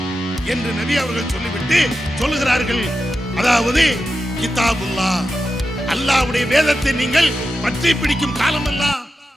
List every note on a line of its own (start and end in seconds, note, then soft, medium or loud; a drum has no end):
0.00 0.34 F#2 medium
0.00 0.37 F#3 medium
0.00 0.37 C#4 medium
0.00 0.38 F#4 loud
0.37 1.26 E2 loud
0.37 1.28 E3 medium
0.37 1.29 B3 medium
0.37 1.30 E4 medium
0.37 kick loud
0.37 crash medium
0.99 snare loud
0.99 crash medium
1.29 1.58 F2 loud
1.29 1.59 F3 medium
1.29 1.60 C4 medium
1.29 1.60 F4 loud
1.29 kick loud
1.60 1.89 B1 medium
1.60 1.90 B2 medium
1.60 1.91 F#3 loud
1.60 1.91 B3 medium
1.60 high tom medium
1.91 2.20 D2 loud
1.91 2.20 D3 medium
1.91 2.21 A3 medium
1.91 2.21 D4 medium
1.91 snare medium
2.06 floor tom medium
2.21 2.48 B1 medium
2.21 2.50 B2 medium
2.21 2.51 F#3 medium
2.21 2.51 B3 medium
2.21 4.35 D#4 loud
2.21 2.38 D5 medium
2.21 kick loud
2.21 open hi-hat medium
2.38 2.55 B4 medium
2.52 2.79 B1 medium
2.52 2.80 B2 medium
2.52 2.80 F#3 medium
2.52 2.69 A4 medium
2.70 2.84 F#4 medium
2.83 3.10 B1 medium
2.83 3.11 B2 medium
2.83 3.11 F#3 medium
2.83 3.00 D5 loud
2.83 open hi-hat medium
3.00 3.15 B4 medium
3.14 3.41 B1 medium
3.14 3.41 B2 medium
3.14 3.42 F#3 medium
3.14 3.33 A4 medium
3.14 kick medium
3.33 3.46 F#4 medium
3.43 3.72 B1 medium
3.43 3.73 B2 medium
3.43 3.73 F#3 medium
3.43 3.73 B3 loud
3.43 snare loud
3.43 open hi-hat soft
3.48 3.61 D5 loud
3.64 3.77 B4 medium
3.75 4.02 A1 medium
3.75 4.03 B2 medium
3.75 4.03 F#3 medium
3.75 kick medium
3.82 3.94 A4 medium
3.91 snare soft
3.97 4.12 F#4 medium
4.06 4.33 B1 medium
4.06 4.34 B2 medium
4.06 4.34 F#3 medium
4.06 open hi-hat medium
4.12 4.69 D#4 medium
4.36 4.64 B1 medium
4.36 4.64 B2 medium
4.36 4.65 F#3 medium
4.36 4.66 B3 medium
4.36 4.66 D#4 medium
4.67 4.95 B1 medium
4.67 4.96 B2 medium
4.67 4.97 F#3 medium
4.67 4.97 B3 loud
4.67 6.51 D#4 loud
4.67 kick loud
4.67 open hi-hat medium
4.98 5.25 B1 medium
4.98 5.26 B2 medium
4.98 5.26 F#3 medium
5.29 5.56 B1 medium
5.29 5.57 B2 medium
5.29 5.57 F#3 medium
5.29 open hi-hat medium
5.33 5.46 D5 loud
5.47 5.60 B4 medium
5.60 5.87 B1 medium
5.60 5.87 B2 medium
5.60 5.88 F#3 medium
5.60 kick medium
5.64 5.77 A4 medium
5.78 5.92 D5 medium
5.90 6.17 B1 medium
5.90 6.19 B2 medium
5.90 6.19 F#3 medium
5.90 6.20 B3 loud
5.90 6.06 B4 medium
5.90 snare loud
5.90 open hi-hat medium
6.10 6.22 A4 medium
6.21 6.48 D#2 loud
6.21 6.48 B2 medium
6.21 6.48 F#3 medium
6.21 7.41 A4 medium
6.21 kick medium
6.37 snare soft
6.51 6.79 D2 medium
6.51 6.80 D3 medium
6.51 6.81 A3 medium
6.51 6.81 D4 medium
6.51 open hi-hat medium
6.81 7.09 A1 medium
6.81 7.11 A2 medium
6.81 7.11 E3 medium
6.81 7.11 A3 medium
6.81 kick medium
7.12 7.40 B1 medium
7.12 7.41 B2 medium
7.12 7.42 F#3 loud
7.12 7.42 B3 loud
7.12 8.93 D#4 loud
7.12 crash loud
7.43 7.71 B1 medium
7.43 7.71 B2 medium
7.43 7.71 F#3 medium
7.74 8.01 B1 medium
7.74 8.02 B2 medium
7.74 8.02 F#3 loud
7.74 open hi-hat medium
8.04 8.32 B1 medium
8.04 8.32 B2 medium
8.04 8.33 F#3 medium
8.04 8.21 B5 loud
8.04 kick medium
8.23 8.38 D6 medium
8.35 8.62 B1 medium
8.35 8.64 B2 medium
8.35 8.65 F#3 loud
8.35 8.65 B3 medium
8.35 8.52 B5 medium
8.35 snare loud
8.35 open hi-hat medium
8.52 8.66 A5 medium
8.66 8.93 A1 loud
8.66 8.93 B2 medium
8.66 8.93 F#3 medium
8.66 8.81 F#5 medium
8.66 kick medium
8.83 8.93 A5 medium